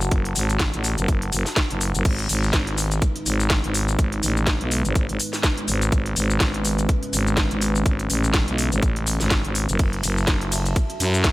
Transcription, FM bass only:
0.12 0.34 F#1 loud
0.36 0.71 G#1 loud
0.74 0.96 A1 loud
0.98 1.07 F#1 loud
1.08 1.31 F#1 loud
1.32 1.44 F#1 loud
1.70 1.92 F#1 medium
1.95 2.03 F#1 medium
2.05 2.28 G#1 loud
2.29 2.52 G#1 loud
3.26 3.62 G#1 loud
3.64 3.97 G#1 loud
4.23 4.58 A1 loud
4.61 4.83 B1 loud
4.85 4.94 G#1 medium
4.95 5.07 G#1 loud
5.09 5.18 G#1 loud
5.68 5.90 G#1 loud
5.92 6.15 G#1 loud
6.16 6.39 G#1 loud
7.13 7.49 G#1 loud
7.51 7.84 G#1 loud
7.86 8.08 G#1 loud
8.10 8.46 A1 loud
8.48 8.70 B1 loud
8.72 8.81 G#1 loud
9.21 9.42 G#1 medium
9.45 9.67 G#1 medium
9.69 9.78 F#1 medium
9.79 10.02 F#1 loud
10.03 10.26 F#1 loud
11.00 11.32 F#2 loud

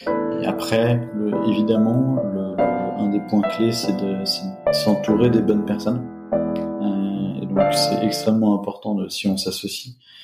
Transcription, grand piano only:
0.00 1.30 A4 soft
0.00 1.71 D5 medium
0.06 1.29 E2 medium
0.06 1.29 E3 medium
0.06 0.93 A3 medium
0.06 0.92 D4 medium
0.06 0.93 E4 medium
0.06 0.93 B4 medium
1.32 2.55 E2 medium
1.32 2.55 E3 medium
1.32 2.19 G#3 medium
1.32 2.19 D4 medium
1.32 2.19 E4 soft
1.32 2.19 B4 medium
1.75 2.14 E5 medium
2.17 2.56 D5 soft
2.58 5.05 B1 soft
2.58 5.05 B2 soft
2.58 3.44 F3 medium
2.58 3.44 B3 soft
2.58 3.44 D4 medium
2.58 3.44 B4 medium
2.58 3.81 D5 medium
2.58 3.45 F5 medium
3.43 3.82 B4 medium
3.43 4.22 E5 medium
3.83 4.69 F3 medium
3.83 4.69 B3 soft
3.83 4.69 D4 soft
3.83 4.69 B4 medium
4.67 5.05 D5 medium
5.07 7.52 E2 medium
5.07 7.53 E3 medium
5.07 5.93 G#3 medium
5.07 5.93 B3 medium
5.07 5.10 E4 medium
5.07 6.31 E4 medium
5.07 5.93 B4 medium
5.12 7.13 G#4 medium
6.32 7.17 G#3 medium
6.32 7.17 B3 medium
6.32 7.18 E4 medium
6.32 7.18 D5 medium
7.56 8.26 D2 medium
7.56 8.26 D3 medium
7.56 8.26 F3 medium
7.56 8.26 A3 medium
7.56 8.26 D4 medium
7.56 8.26 A4 medium
7.56 8.26 D5 medium
7.60 8.26 F5 loud

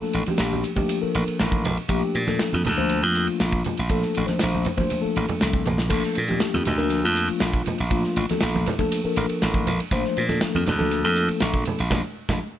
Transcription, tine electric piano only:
0.00 0.21 F3 medium
0.00 0.21 A3 medium
0.00 0.21 A#3 medium
0.00 0.21 D4 medium
0.00 0.21 A4 loud
0.27 0.70 F3 medium
0.27 0.70 A3 medium
0.27 0.70 A#3 medium
0.27 0.70 D4 medium
0.27 0.70 G4 medium
0.76 0.98 F3 medium
0.76 0.98 A3 medium
0.76 0.98 A#3 medium
0.76 0.98 D4 medium
0.76 0.98 G4 medium
1.01 1.77 F3 medium
1.01 1.77 A#3 medium
1.01 1.77 D4 medium
1.01 1.77 A4 medium
1.01 1.77 A#4 medium
1.88 2.22 F3 medium
1.88 2.21 A3 medium
1.88 2.21 A#3 medium
1.88 2.22 D4 medium
1.88 2.22 G4 loud
2.27 2.70 F3 medium
2.27 2.70 A3 medium
2.27 2.70 A#3 medium
2.27 2.70 D4 medium
2.27 2.70 A4 medium
2.77 2.99 F3 medium
2.77 2.99 A3 medium
2.77 2.99 A#3 medium
2.77 2.99 D4 medium
2.77 2.99 C5 medium
3.02 3.78 F3 medium
3.02 3.78 A3 medium
3.02 3.78 F4 medium
3.90 4.23 F3 medium
3.90 4.23 A3 medium
3.90 4.22 A#3 medium
3.90 4.23 D4 medium
3.90 4.23 A4 loud
4.26 4.70 F3 medium
4.26 4.70 A3 medium
4.26 4.70 A#3 medium
4.26 4.70 D4 medium
4.26 4.70 C5 medium
4.77 4.99 F3 medium
4.77 4.99 A3 medium
4.77 5.00 A#3 medium
4.77 4.99 D4 medium
4.77 4.99 C5 medium
5.01 5.77 F3 medium
5.01 5.78 A3 medium
5.01 5.78 A#3 medium
5.01 5.78 D4 medium
5.01 5.78 A4 medium
5.89 6.22 F3 medium
5.89 6.22 A3 medium
5.89 6.22 A#3 medium
5.89 6.22 D4 medium
5.89 6.23 A4 medium
6.27 6.71 F3 medium
6.27 6.71 A3 medium
6.27 6.71 A#3 medium
6.27 6.71 D4 medium
6.27 6.71 G4 medium
6.78 7.00 F3 medium
6.78 7.00 A3 medium
6.78 7.00 A#3 medium
6.78 7.00 D4 medium
6.78 7.00 A#4 medium
7.03 7.79 F3 medium
7.03 7.79 A3 medium
7.03 7.79 A#3 medium
7.03 7.79 D4 medium
7.03 7.79 F4 medium
7.90 8.23 F3 medium
7.90 8.23 A3 medium
7.90 8.24 A#3 medium
7.90 8.24 D4 medium
7.90 8.24 F4 loud
8.30 8.72 F3 medium
8.30 8.72 A3 medium
8.30 8.73 A#3 medium
8.30 8.73 D4 medium
8.30 8.73 A4 medium
8.78 9.00 F3 medium
8.78 9.00 A3 medium
8.78 9.00 A#3 medium
8.78 9.01 D4 medium
8.78 9.00 A4 loud
9.04 9.79 F3 medium
9.04 9.80 A#3 medium
9.04 9.80 D4 medium
9.04 9.79 A4 medium
9.04 9.80 A#4 medium
9.92 10.24 F3 medium
9.92 10.24 A3 medium
9.92 10.24 A#3 medium
9.92 10.24 D4 medium
9.92 10.24 C5 loud
10.29 10.72 F3 medium
10.29 10.72 A3 medium
10.29 10.72 A#3 medium
10.29 10.72 D4 medium
10.29 10.72 A4 medium
10.78 11.00 F3 medium
10.78 11.00 A3 medium
10.78 11.00 A#3 medium
10.78 11.00 D4 medium
10.78 11.00 A4 loud
11.04 11.79 F3 medium
11.04 11.79 A3 medium
11.04 11.79 A#3 medium
11.04 11.79 D4 medium
11.04 11.80 A4 medium
11.92 12.00 A3 medium
11.92 12.00 A#3 medium
11.92 12.00 D4 medium
12.29 12.37 A3 medium
12.29 12.38 A#3 medium
12.29 12.37 D4 medium

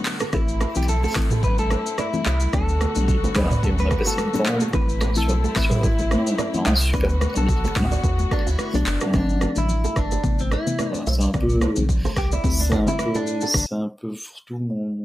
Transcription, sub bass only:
0.33 0.66 A1 loud
0.76 1.06 B1 medium
1.16 1.37 A1 loud
1.43 1.76 A1 loud
2.26 2.47 C2 medium
2.53 2.86 D2 loud
2.96 3.27 B1 medium
3.36 3.57 D2 loud
3.63 3.96 D2 loud
4.73 5.18 A1 loud
5.16 5.47 B1 medium
5.56 5.77 A1 loud
5.83 6.16 A1 loud
6.66 6.95 C2 medium
6.94 7.26 D2 loud
7.36 7.67 B1 medium
7.76 7.97 D2 medium
8.04 8.25 E2 loud
8.46 8.56 D2 medium
8.74 8.83 B1 medium
8.86 8.98 F#1 loud
9.14 9.46 G1 loud
9.56 9.87 A1 medium
9.96 10.17 G1 medium
10.24 10.56 A1 loud
11.06 11.28 B1 medium
11.34 11.67 C2 loud
11.77 12.07 B1 medium
12.16 12.38 C2 medium
12.44 12.77 D2 loud
13.54 13.66 G1 loud

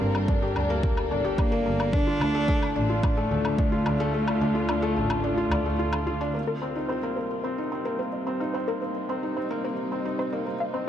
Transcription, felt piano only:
0.00 0.70 A#3 medium
0.00 0.29 D4 medium
0.00 0.42 G4 medium
0.29 0.42 D4 medium
0.42 0.55 G4 medium
0.56 0.64 D4 medium
0.70 0.82 A#3 medium
0.84 0.91 A#3 medium
1.11 1.24 D4 medium
1.25 1.38 G4 medium
1.39 1.46 D4 medium
1.52 1.64 A#3 medium
1.66 1.74 A#3 medium
1.93 2.06 D4 medium
2.07 2.20 F4 medium
2.21 2.29 D4 medium
2.35 2.47 A3 medium
2.49 2.56 A3 medium
2.76 2.89 D4 medium
2.90 3.03 F4 medium
3.03 3.11 D4 medium
3.17 3.29 A3 medium
3.31 3.39 A3 medium
3.58 3.72 D4 medium
3.72 3.85 F4 medium
3.86 3.94 D4 medium
4.00 4.12 A3 loud
4.14 4.22 A3 medium
4.41 4.54 D4 medium
4.55 4.68 F4 medium
4.68 4.76 D4 medium
4.82 4.94 A3 loud
4.96 5.04 A3 medium
5.24 5.37 D4 medium
5.37 5.51 F4 medium
5.51 5.64 D5 medium
5.65 5.73 A3 medium
5.79 5.87 F4 medium
6.07 6.20 F4 medium
6.21 6.28 D4 medium
6.34 6.42 A#3 medium
6.62 6.75 C4 medium
6.75 6.88 D#4 medium
6.89 6.97 C4 medium
7.03 7.15 A#3 medium
7.17 7.24 A#3 medium
7.44 7.57 C4 medium
7.58 7.71 D#4 medium
7.72 7.80 C4 medium
7.85 7.97 A#3 medium
7.99 8.07 A#3 medium
8.27 8.40 C4 medium
8.41 8.54 D#4 medium
8.54 8.62 C4 medium
8.68 8.80 A#3 medium
8.82 8.89 A#3 medium
9.09 9.22 C4 medium
9.23 9.36 D#4 medium
9.37 9.45 C4 medium
9.50 9.63 A#3 medium
9.64 9.72 A#3 medium
9.92 10.05 C4 medium
10.05 10.19 D#4 medium
10.19 10.27 C4 medium
10.33 10.45 A#3 medium
10.46 10.54 A#3 medium
10.74 10.87 C4 medium

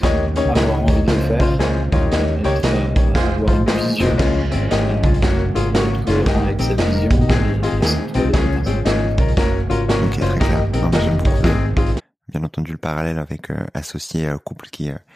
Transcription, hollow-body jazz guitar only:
0.03 0.25 D#4 medium
0.36 0.49 C#4 medium
0.55 1.04 D#4 medium
1.40 1.53 F4 loud
1.59 1.81 G#4 medium
1.93 2.05 F4 medium
2.12 2.33 D#4 medium
2.45 2.57 G4 medium
2.64 3.12 D#4 medium
3.48 3.61 F4 medium
4.00 4.13 C4 medium
4.19 4.41 C#4 medium
4.52 4.64 C4 medium
4.71 5.20 D#4 medium
5.55 5.68 F4 medium
5.75 5.97 F#4 medium
6.07 6.20 F4 medium
6.26 6.49 D#4 medium
6.59 6.72 C4 medium
6.78 7.27 D#4 medium
7.63 7.76 F4 medium
8.15 8.28 C4 medium
8.34 8.56 C#4 medium
8.66 8.79 C4 medium
8.85 9.34 D#4 loud
9.70 9.83 F4 loud
9.89 10.11 F#4 medium
10.22 10.35 F4 medium
10.41 10.63 D#4 medium
10.73 10.86 C4 medium
10.93 11.42 D#4 medium
11.77 11.90 F4 medium

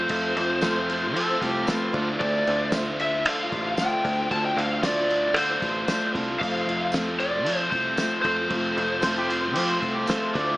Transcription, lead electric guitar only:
0.00 1.92 C5 medium
2.20 2.69 D5 loud
3.01 3.27 E5 medium
3.27 3.80 F5 loud
3.78 4.27 G5 medium
4.31 4.43 A5 loud
4.45 4.58 G5 medium
4.57 4.83 F5 loud
4.83 5.32 D5 loud
5.37 6.11 C5 medium
6.39 6.89 F5 loud
7.20 7.68 D5 loud
7.70 8.21 C5 loud
8.22 10.30 C5 medium

